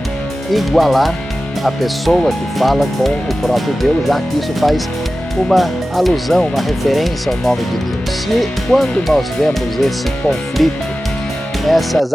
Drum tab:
CC |----------------|----------------|----------------|----------------|
HH |x-xxx-xxx-x-x-xx|x-x-x-xxx-xxx-x-|x-xxx-xxx-x-x-xx|x-x-x-xxx-xx----|
SD |----o-------o---|----o-------o---|----o--o----o---|----o--o----o---|
T1 |----------------|----------------|----------------|-------------o--|
T2 |----------------|----------------|----------------|--------------o-|
FT |----------------|----------------|----------------|---------------o|
BD |o----o--o-o-----|o----o--o-o---o-|-----o--o-o-----|o----o--o-o-----|

CC |x---------------|----------------|
HH |--x-x-x-x-x-x-x-|x-x-x-x-x-x-x-x-|
SD |----o-------o-o-|----o-------o-o-|
T1 |----------------|----------------|
T2 |----------------|----------------|
FT |----------------|----------------|
BD |o---o---o---o---|o---o---o---o---|